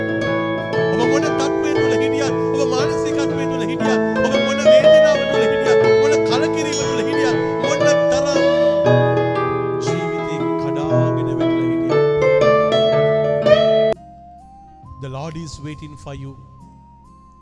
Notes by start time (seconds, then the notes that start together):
Already playing: A2 E3 C#5
0.09 E4
0.21 C#5
0.26 E3
0.58 E4
0.73 A4
0.77 E3
1.03 A4
1.22 G4
1.27 E3
1.75 A2 A4
2.27 E3
2.79 E3 C#4
3.12 E4
3.29 E3 E4
3.80 A3
3.85 A4
4.16 C5
4.31 C#4 C#5
4.65 D#5
4.79 E3
4.84 D#5
5.15 C#5
5.29 C#4
5.34 A4
5.66 A4
5.80 A2 A4
6.12 E4
6.29 E3
6.62 C#4
6.72 E4
6.81 E3 C#4
7.13 A4
7.32 E3
7.64 C#5
7.80 E3 D5
8.34 E4 C#5
8.50 D5
8.84 B2 G#4
9.17 G#4
9.35 G4
9.86 E3 G#4
10.18 E4
10.40 E4
10.90 B2
11.40 E4 E5
11.89 D3 A4
12.22 C5
12.41 A3 D5
12.72 E5
12.92 D3 A4
13.24 D5
13.42 A3
13.46 E5